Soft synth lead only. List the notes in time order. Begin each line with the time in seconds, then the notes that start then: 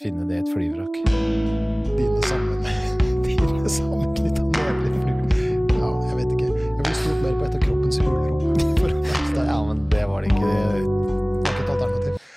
Already playing: D4
0.71 E4
1.88 G#4
2.24 F#4
3.40 E4
4.57 F#4
5.34 F#4
6.50 A4
6.87 F#4
7.66 F#4
8.41 E4
8.79 F#4
9.18 D4
10.71 F#4
11.47 B4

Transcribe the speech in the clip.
finne det i et flyvrak. Dine sammen... Dine sammenknytta never. Ja, jeg vet ikke. Jeg ville stort mer på et av kroppens hulrom. Ja, men det var det ikke. Det var ikke et alternativ.